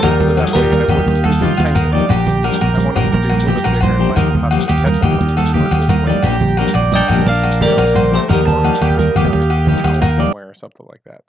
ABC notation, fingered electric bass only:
X:1
M:12/8
L:1/8
Q:3/8=116
K:Eblyd
V:1 name="Fingered electric bass" clef=bass
E,,3 E,,2 E,, E,,3 E,,3 | B,,,3 B,,,2 B,,, B,,,3 B,,,3 | E,,3 E,,2 E,, E,,3 E,,3 | B,,,3 B,,,2 B,,, B,,,3 B,,,3 |
E,,3 E,,2 E,, E,,3 E,,3 |]